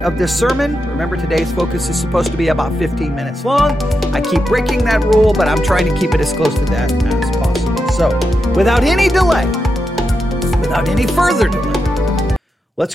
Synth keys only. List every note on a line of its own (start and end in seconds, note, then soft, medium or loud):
3.57 4.26 D5 loud
4.23 4.47 C#5 loud
4.45 5.14 B4 loud
5.11 5.21 A4 medium
5.33 5.57 G4 medium
5.55 6.18 B4 loud
7.10 7.79 A#4 loud
7.76 8.68 C5 loud
8.64 8.88 A4 medium
8.86 9.49 G4 medium
10.63 11.32 B4 medium
11.29 11.81 C#5 loud
11.84 12.19 A4 loud
12.17 12.36 G4 medium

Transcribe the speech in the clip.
of this sermon. Remember, today's focus is supposed to be about 15 minutes long. I keep breaking that rule, but I'm trying to keep it as close to that as possible. So without any delay, without any further delay, let's